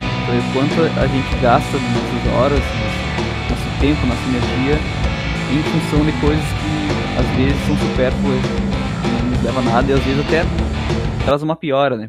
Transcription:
Already playing: distorted electric guitar B2 F#3 B3 D4 F#4 B4
0.09 picked electric bass B1
0.24 picked electric bass B1
0.39 picked electric bass B1, open hi-hat
0.52 picked electric bass B1, distorted electric guitar B2 F#3 B3 D4 F#4 B4
0.70 picked electric bass B1, snare, open hi-hat
0.86 picked electric bass B1
1.01 picked electric bass B1, kick, open hi-hat
1.14 picked electric bass F#1, distorted electric guitar B2 F#3 B3 D4 F#4 B4
1.32 picked electric bass B1, kick, open hi-hat
1.47 picked electric bass B1
1.63 picked electric bass B1, open hi-hat
1.76 picked electric bass B1, distorted electric guitar B2 F#3 B3 D4 F#4 B4
1.94 picked electric bass B1, snare, open hi-hat
2.10 picked electric bass B1
2.25 picked electric bass B1, kick, open hi-hat
2.42 picked electric bass B1
2.54 picked electric bass D1, distorted electric guitar D2 A2 D3 A3 F#4, kick, crash
2.74 picked electric bass D1
2.88 picked electric bass D1, open hi-hat
3.03 picked electric bass D1
3.17 picked electric bass D1, distorted electric guitar D2 A2 D3 A3 F#4, snare, open hi-hat
3.34 picked electric bass D1
3.49 picked electric bass D1, kick, open hi-hat
3.65 picked electric bass A1
3.79 picked electric bass D1, distorted electric guitar D2 A2 D3 A3 F#4, kick, open hi-hat
3.96 picked electric bass D1
4.11 picked electric bass D1, open hi-hat
4.26 picked electric bass D1
4.41 picked electric bass D1, distorted electric guitar D2 A2 D3 A3 F#4, snare, open hi-hat
4.57 picked electric bass D1
4.73 picked electric bass D1, kick, open hi-hat
4.89 picked electric bass G1
5.02 picked electric bass A1, distorted electric guitar A2 E3 A3 C#4 E4 A4, kick, crash
5.20 picked electric bass A1
5.34 picked electric bass A1, open hi-hat
5.50 picked electric bass A1
5.63 picked electric bass A1, distorted electric guitar A2 E3 A3 C#4 E4 A4, snare, open hi-hat
5.81 picked electric bass A1
5.96 picked electric bass A1, kick, open hi-hat
6.10 picked electric bass E2
6.25 picked electric bass G1, distorted electric guitar G2 D3 G3 B3 D4 G4, kick, open hi-hat
6.42 picked electric bass G1
6.58 picked electric bass G1, open hi-hat
6.72 picked electric bass G1
6.85 picked electric bass G1, distorted electric guitar G2 D3 G3 B3 D4 G4, open hi-hat
6.90 snare
7.04 picked electric bass G1
7.19 picked electric bass G1, kick, snare
7.34 picked electric bass B1, floor tom
7.47 picked electric bass C2, distorted electric guitar C3 G3 C4, kick, crash
7.64 picked electric bass C2, distorted electric guitar C3 G3
7.78 picked electric bass C2, distorted electric guitar C3 G3 C4, snare, open hi-hat
7.94 picked electric bass C2, distorted electric guitar C3 G3, kick
8.10 picked electric bass C2, distorted electric guitar C3 G3, kick, open hi-hat
8.25 distorted electric guitar C3 G3 C4
8.41 picked electric bass C2, distorted electric guitar C3 G3, snare, open hi-hat
8.57 picked electric bass A2, distorted electric guitar C3 G3, kick
8.71 picked electric bass C2, distorted electric guitar C3 G3 C4, kick, open hi-hat
8.88 picked electric bass A1, distorted electric guitar C3 G3
9.03 picked electric bass C2, distorted electric guitar C3 G3 C4, snare, open hi-hat
9.17 picked electric bass C2, distorted electric guitar C3 G3, kick
9.32 picked electric bass C2, distorted electric guitar C3 G3, kick, open hi-hat
9.48 distorted electric guitar C3 G3 C4, picked electric bass C3
9.63 picked electric bass C2, distorted electric guitar C3 G3, snare, open hi-hat
9.79 picked electric bass C2, distorted electric guitar C3 G3, kick
9.95 picked electric bass D1, distorted electric guitar D2 A2 D3, kick, crash
10.11 picked electric bass D1, distorted electric guitar D2 A2
10.26 picked electric bass D1, distorted electric guitar D2 A2 D3, snare, open hi-hat
10.41 picked electric bass D1, distorted electric guitar D2 A2, kick
10.58 picked electric bass D1, distorted electric guitar D2 A2, kick, open hi-hat
10.74 distorted electric guitar D2 A2 D3
10.88 picked electric bass D1, distorted electric guitar D2 A2, snare, open hi-hat
11.04 picked electric bass F#1, distorted electric guitar D2 A2, kick
11.19 picked electric bass G1, distorted electric guitar G2 D3 G3, kick, open hi-hat

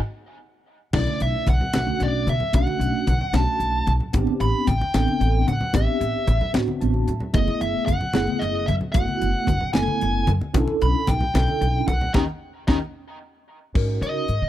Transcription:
0.93 upright bass B1, tine electric piano A3 C#4 D4 E4, lead electric guitar D5, kick, crash, muted conga, low conga
1.07 high conga
1.20 upright bass B1, lead electric guitar E5, closed hi-hat, low conga
1.47 upright bass B1, lead electric guitar F#5, kick, closed hi-hat, high conga, low conga
1.61 low conga
1.73 upright bass B1, tine electric piano A3 C#4 D4 F#4, snare, closed hi-hat, muted conga
1.87 high conga
2.00 upright bass B1, lead electric guitar D5, closed hi-hat
2.27 upright bass B2, lead electric guitar E5, closed hi-hat, high conga, low conga
2.40 low conga
2.53 upright bass B1, tine electric piano A3 C#4 D4 F#4, lead electric guitar F#5, kick, closed hi-hat, muted conga, low conga
2.67 high conga
2.80 upright bass B1, closed hi-hat, low conga
3.07 upright bass B1, kick, closed hi-hat, high conga, low conga
3.21 low conga
3.33 upright bass B1, tine electric piano A3 C#4 D4 F#4, lead electric guitar A5, snare, closed hi-hat, muted conga
3.60 upright bass B1, closed hi-hat
3.87 upright bass B1, closed hi-hat, high conga, low conga
4.00 low conga
4.13 upright bass A1, tine electric piano B3 C4 D4 G4, kick, closed hi-hat, muted conga, low conga
4.27 high conga
4.40 upright bass A1, lead electric guitar B5, closed hi-hat, low conga
4.67 upright bass A1, lead electric guitar G5, kick, closed hi-hat, high conga, low conga
4.81 low conga
4.94 upright bass A1, tine electric piano B3 C4 D4 A4, snare, closed hi-hat, muted conga
5.08 high conga
5.21 upright bass A1, closed hi-hat
5.48 upright bass A2, lead electric guitar F#5, closed hi-hat, high conga, low conga
5.61 low conga
5.73 upright bass A1, tine electric piano B3 C4 D4 G4, lead electric guitar E5, kick, closed hi-hat, muted conga
6.01 upright bass A1, closed hi-hat
6.27 upright bass A1, kick, closed hi-hat, high conga
6.41 low conga
6.53 upright bass A1, tine electric piano B3 C4 D4 F#4, snare, closed hi-hat, muted conga, low conga
6.68 high conga
6.81 upright bass A1, tine electric piano A5, closed hi-hat
6.94 high conga
7.08 upright bass A2, closed hi-hat, low conga
7.20 low conga
7.33 upright bass F#1, tine electric piano A3 B3 E4 G#4, lead electric guitar D#5, kick, closed hi-hat, muted conga, low conga
7.48 high conga
7.61 upright bass F#1, lead electric guitar E5, closed hi-hat, low conga
7.86 upright bass F#1, lead electric guitar F#5, kick, closed hi-hat, high conga, low conga
8.01 low conga
8.13 upright bass F#1, tine electric piano A3 B3 E4 G#4, snare, closed hi-hat, muted conga
8.27 high conga
8.39 upright bass F#1, lead electric guitar D#5, closed hi-hat
8.66 upright bass F#2, lead electric guitar E5, closed hi-hat, high conga, low conga
8.81 low conga
8.92 upright bass F#1, tine electric piano A3 B3 E4 F#4, lead electric guitar F#5, kick, closed hi-hat, muted conga, low conga
9.08 high conga
9.21 upright bass F#1, closed hi-hat, low conga
9.47 upright bass F#1, kick, closed hi-hat, high conga, low conga
9.61 low conga
9.73 upright bass F#1, tine electric piano A3 B3 E4 A4, lead electric guitar G#5, snare, closed hi-hat, muted conga
9.88 high conga
10.01 upright bass F#1, closed hi-hat
10.27 upright bass F#2, closed hi-hat, high conga, low conga
10.41 low conga
10.53 upright bass B1, tine electric piano C#4 D4 E4 A4, kick, closed hi-hat, muted conga, low conga
10.68 high conga
10.80 upright bass B1, lead electric guitar B5, closed hi-hat, low conga
11.07 upright bass B1, lead electric guitar G5, kick, closed hi-hat, high conga, low conga
11.21 low conga
11.34 upright bass B1, tine electric piano C#4 D4 E4 A4, snare, closed hi-hat, muted conga
11.48 high conga
11.61 upright bass B1, closed hi-hat
11.88 upright bass B1, lead electric guitar F#5, closed hi-hat, high conga, low conga
12.01 low conga
12.14 upright bass D#2, tine electric piano C#4 D#4 G4, lead electric guitar D#5 G5 A#5, kick, snare, muted conga
12.68 upright bass D#2, tine electric piano C#4 D#4 G4, lead electric guitar D#5 G5 A#5, kick, snare, muted conga
13.74 upright bass G#2, tine electric piano C#4 D#4 F#4 A#4, kick, crash
14.01 upright bass C#3, lead electric guitar D#5, closed hi-hat
14.28 upright bass G#2, closed hi-hat
14.42 upright bass C#3

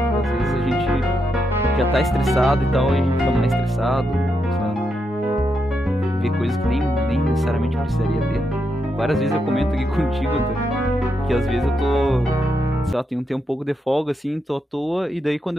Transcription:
Already playing: fingered electric bass C#2, grand piano F3 F4 F5
0.10 trombone section G#3
0.23 trombone section F3, grand piano G#3 G#4 B4
0.40 fingered electric bass G#1, grand piano G#3 G#4 B4
0.71 grand piano F3 F4 F5
0.86 fingered electric bass F#1, trombone section F3, grand piano G#3 G#4 B4
1.02 grand piano F3 F4 F5, trombone section F#3
1.19 trombone section D#3
1.33 trombone section F3, grand piano A#3 A#4 C#5
1.50 trombone section G#3
1.64 fingered electric bass C#2, grand piano A#3 A#4 C#5
1.80 trombone section F3
1.95 grand piano F3 F4 F5
2.11 fingered electric bass C2, trombone section C#3
2.26 trombone section A#2, grand piano F#3 F#4 F#5
2.42 trombone section C3, grand piano F#3 F#4 F#5
2.58 trombone section D#3
2.72 trombone section A#2, grand piano A#3 A#4 C5
2.88 fingered electric bass F2, grand piano A3 A4 C5
3.05 trombone section C3
3.19 fingered electric bass C2, grand piano F3 F4 F5
3.35 fingered electric bass A#1, grand piano A3 A4 C5
3.51 grand piano F3 F4 F5
3.67 trombone section A#2
3.82 grand piano A#3 A#4
3.97 trombone section C#3, grand piano F4 F5
4.13 fingered electric bass F2, grand piano G#3 G#4
4.27 trombone section D#3, grand piano F4 F5
4.43 trombone section F3, grand piano A#3 A#4
4.60 fingered electric bass G#2
4.75 trombone section F3, grand piano G#4 G#5
4.91 grand piano G#3 G#4, trombone section G#3
5.22 grand piano B3 B4
5.38 fingered electric bass C#2
5.55 grand piano G#4 G#5
5.71 grand piano C#4 C#5
5.86 fingered electric bass F#2, grand piano B3 B4
6.02 grand piano F#3 F#4
6.20 trombone section D#3
6.33 grand piano C#4 C#5
6.49 trombone section F#3, grand piano F#4 F#5
6.64 fingered electric bass C#2, grand piano A#3 A#4
6.80 trombone section F#3, grand piano F#4 F#5
6.96 grand piano C#4 C#5
7.11 fingered electric bass D#2, trombone section D#3
7.26 grand piano G4 G5
7.43 trombone section C#3, grand piano G3 G4
7.61 trombone section C3
7.73 trombone section C#3, grand piano A#3 A#4
7.89 fingered electric bass A#1, trombone section D#3
8.04 grand piano G4 G5
8.21 grand piano C#4 C#5
8.35 fingered electric bass G#1, grand piano A#3 A#4
8.51 grand piano G3 G4
8.68 trombone section C3
8.83 grand piano D#4 D#5
8.92 trombone section F3
8.99 trombone section D#3, grand piano G4 G5
9.14 fingered electric bass G#2, grand piano C4 C5
9.30 trombone section F3, grand piano G4 G5
9.46 trombone section G3, grand piano D#4 D#5
9.60 fingered electric bass C#2
9.77 trombone section G3, grand piano G#4 G#5
9.93 trombone section F3, grand piano G#3 G#4
10.24 trombone section G#3, grand piano B3 B4
10.38 fingered electric bass G#1
10.55 trombone section A#3, grand piano G#4 G#5
10.71 trombone section B3, grand piano C#4 C#5
10.85 fingered electric bass F#1, grand piano B3 B4
11.02 grand piano F#3 F#4, trombone section B3
11.17 trombone section C#3
11.32 grand piano C#4 C#5
11.48 trombone section F3, grand piano F#4 F#5
11.62 fingered electric bass C#2, grand piano A#3 A#4
11.69 trombone section F3
11.79 trombone section C#3, grand piano F#4 F#5
11.95 grand piano C#4 C#5
12.09 fingered electric bass B1
12.25 trombone section D#3, grand piano F#4 F#5
12.42 grand piano F#3 F#4
12.72 grand piano A3 A4
12.86 fingered electric bass F#2

